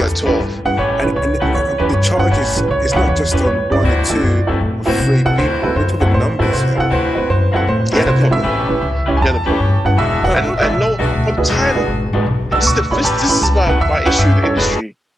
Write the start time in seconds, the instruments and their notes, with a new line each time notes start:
Already playing: upright piano A4
0.00 upright bass E2, muted clean electric guitar stroke
0.26 upright bass E2, clean electric guitar A3 C#4 G4 B4, honky-tonk piano C#4 E4 G4 B4
0.40 upright bass G2, muted clean electric guitar stroke
0.65 upright bass G2, honky-tonk piano C#4 E4 G4 B4, upright piano F#5, muted clean electric guitar stroke
0.77 upright bass A1, clean electric guitar A3 C#4 G4 B4, upright piano C#5
1.02 upright bass A1, honky-tonk piano C#4 E4 G4 B4, upright piano B4, muted clean electric guitar stroke
1.16 upright bass C#2, upright piano C#5, muted clean electric guitar stroke
1.40 upright bass C#2, clean electric guitar A3 C#4 G4 B4, honky-tonk piano C#4 E4 G4 A4, upright piano F#5
1.53 upright bass E2, upright piano C#5, muted clean electric guitar stroke
1.78 upright bass E2, clean electric guitar A3 C#4 G4 B4, honky-tonk piano C#4 E4 G4 B4, upright piano B4
1.92 upright bass G2, upright piano C#5, muted clean electric guitar stroke
2.15 upright bass G2, honky-tonk piano C#4 E4 G4 B4, upright piano F5, muted clean electric guitar stroke
2.19 upright piano F#5
2.30 upright bass A1, clean electric guitar A3 C#4 G4 B4, upright piano C#5
2.55 upright bass A1, honky-tonk piano C#4 E4 G4 B4, upright piano B4, muted clean electric guitar stroke
2.68 upright bass C#2, upright piano C#5, muted clean electric guitar stroke
2.92 upright bass C#2, clean electric guitar A3 C#4 G4 B4, honky-tonk piano C#4 E4 G4 C#5, upright piano F5
2.96 upright piano F#5
3.06 upright bass E2, upright piano C#5, muted clean electric guitar stroke
3.32 upright bass E2, clean electric guitar A3 C#4 G4 B4, honky-tonk piano C#4 E4 G4 B4, upright piano B4
3.45 upright bass G2, upright piano C#5, muted clean electric guitar stroke
3.70 upright bass G2, honky-tonk piano C#4 E4 G4 B4, upright piano D5, muted clean electric guitar stroke
3.83 upright bass D2, clean electric guitar D3 C4 E4 F#4, saxophone section E4 F#4 C5
4.09 upright bass D2, honky-tonk piano C4 E4 F#4 A4, muted clean electric guitar stroke
4.23 upright bass F#2, muted clean electric guitar stroke
4.47 upright bass F#2, clean electric guitar D3 C4 E4 F#4, honky-tonk piano C4 E4 F#4 A4
4.61 upright bass A2, muted clean electric guitar stroke
4.86 upright bass A2, clean electric guitar D3 C4 E4 F#4, honky-tonk piano C4 E4 F#4 B4, saxophone section E4 F#4 C5
4.99 upright bass C3, muted clean electric guitar stroke
5.25 upright bass C3, honky-tonk piano C4 E4 F#4 A4, upright piano F#5, muted clean electric guitar stroke
5.38 upright bass D2, clean electric guitar D3 C4 E4 F#4, saxophone section E4 F#4 C5, upright piano C5
5.63 upright bass D2, honky-tonk piano C4 E4 F#4 A4, upright piano B4, muted clean electric guitar stroke
5.75 upright bass F#2, upright piano C5, muted clean electric guitar stroke
6.00 upright bass F#2, clean electric guitar D3 C4 E4 F#4, honky-tonk piano C4 E4 F#4 A4, upright piano F#5
6.13 upright bass A2, upright piano C5, muted clean electric guitar stroke
6.39 upright bass A2, clean electric guitar D3 C4 E4 F#4, honky-tonk piano C4 E4 F#4 A4, saxophone section E4 F#4 C5, upright piano B4
6.52 upright bass C3, upright piano C5, muted clean electric guitar stroke
6.75 upright bass C3, honky-tonk piano C4 E4 F#4 A4, upright piano F5, muted clean electric guitar stroke
6.80 upright piano F#5
6.90 upright bass D2, clean electric guitar D3 C4 E4 F#4, saxophone section E4 F#4 B4, upright piano C5
7.15 upright bass D2, honky-tonk piano C4 E4 F#4 C5, upright piano B4, muted clean electric guitar stroke
7.28 upright bass F#2, upright piano C5, muted clean electric guitar stroke
7.52 upright bass F#2, clean electric guitar D3 C4 E4 F#4, honky-tonk piano C4 E4 F#4 A4, upright piano F5
7.56 upright piano F#5
7.67 upright bass A2, upright piano C5, muted clean electric guitar stroke
7.92 upright bass A2, clean electric guitar D3 C4 E4 F#4, honky-tonk piano C4 E4 F#4 A4, saxophone section E4 F#4 C5, upright piano B4
8.05 upright bass C3, upright piano C5, muted clean electric guitar stroke
8.31 upright bass G#1, honky-tonk piano C4 E4 F#4 A4, upright piano E5, muted clean electric guitar stroke
8.43 upright bass A1, clean electric guitar A3 C#4 G4 B4, saxophone section C#4 G4 B4
8.68 upright bass A1, honky-tonk piano C#4 E4 G4 B4, muted clean electric guitar stroke
8.81 upright bass C#2, muted clean electric guitar stroke
9.06 upright bass C#2, clean electric guitar A3 C#4 G4 B4, honky-tonk piano C#4 E4 G4 C#5
9.17 upright bass E2, upright piano G#5, muted clean electric guitar stroke
9.22 upright piano A5
9.46 upright bass E2, clean electric guitar A3 C#4 G4 B4, saxophone section C#4 G4 C#5, honky-tonk piano C#4 E4 G4 B4
9.60 upright bass G2, muted clean electric guitar stroke
9.85 upright bass G2, honky-tonk piano C#4 E4 G4 B4, upright piano F#5, muted clean electric guitar stroke
9.97 upright bass E1, clean electric guitar E3 G#3 D4 F#4, saxophone section D4 F#4 G#4, upright piano E5
10.23 upright bass E1, honky-tonk piano D4 F#4 G#4 B4, upright piano F#5, muted clean electric guitar stroke
10.36 upright bass G#1, upright piano E5, muted clean electric guitar stroke
10.58 honky-tonk piano D4 F#4 G#4, upright piano D#5
10.62 upright bass G#1, clean electric guitar E3 G#3 D4 F#4, honky-tonk piano C#5, upright piano E5
10.74 upright bass B1, muted clean electric guitar stroke
10.99 upright bass B1, clean electric guitar E3 G#3 D4 F#4, honky-tonk piano D4 F#4 G#4 B4, saxophone section D4 F#4 G#4
11.11 upright bass D2, muted clean electric guitar stroke
11.37 upright bass D2, honky-tonk piano D4 F#4 G#4 B4, muted clean electric guitar stroke
11.49 upright bass E1, clean electric guitar E3 G#3 D4 F#4, saxophone section D4 F#4 G#4
11.75 upright bass E1, honky-tonk piano D4 F#4 G#4 B4, muted clean electric guitar stroke
11.87 upright bass G#1, muted clean electric guitar stroke
12.13 upright bass G#1, clean electric guitar E3 G#3 D4 F#4, honky-tonk piano D4 F#4 G#4 B4
12.26 upright bass B1, muted clean electric guitar stroke
12.52 upright bass B1, clean electric guitar E3 G#3 D4 F#4, honky-tonk piano D4 F#4 G#4 B4, saxophone section D4 F#4 B4, upright piano E6
12.64 upright bass D2, upright piano C#6, muted clean electric guitar stroke
12.90 upright bass G#1, honky-tonk piano D4 F#4 G#4 C#5, upright piano B5, muted clean electric guitar stroke
13.03 upright bass A1, clean electric guitar A3 C#4 G4 B4, saxophone section C#4 G4 B4, upright piano A5
13.28 upright bass A1, honky-tonk piano C#4 E4 G4 B4, upright piano B5, muted clean electric guitar stroke
13.42 upright bass C#2, upright piano A5, muted clean electric guitar stroke
13.66 upright bass C#2, clean electric guitar A3 C#4 G4 B4, honky-tonk piano C#4 E4 G4 B4, upright piano F#5
13.80 upright bass E2, upright piano E5
14.04 upright bass E2, clean electric guitar A3 C#4 G4 B4, honky-tonk piano C#4 E4 G4 B4, saxophone section C#4 G4 B4, upright piano F#5
14.18 upright bass G2, upright piano E5, muted clean electric guitar stroke
14.43 upright bass G2, honky-tonk piano C#4 E4 G4 A4, upright piano C#5, muted clean electric guitar stroke
14.56 upright bass E1, clean electric guitar E3 G#3 D4 F#4, saxophone section D4 F#4 G#4, upright piano B4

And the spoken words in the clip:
was like bruv. twelve. and and um, the charges is not just on one or two or three people. We're talking numbers here. He had a Talking problem. He had a problem. Man. Oh, and I know from time this is the first this is my my issue with the industry.